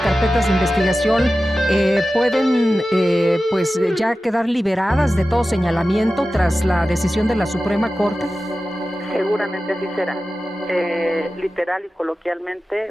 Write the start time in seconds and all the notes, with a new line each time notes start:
Already playing: F#3 D4 C5
0.06 C2 A4 F5
0.44 A4 F5
0.80 D5
1.17 D2 F#3 D4 C5 D5
1.57 C5
1.97 D5
2.33 A4
4.89 D#2 G3 F4 C#5
6.35 D2 F#3 D4 C5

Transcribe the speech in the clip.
carpetas de investigación eh, pueden pues ya quedar liberadas de todo señalamiento tras la decisión de la Suprema Corte? Seguramente así será. literal y coloquialmente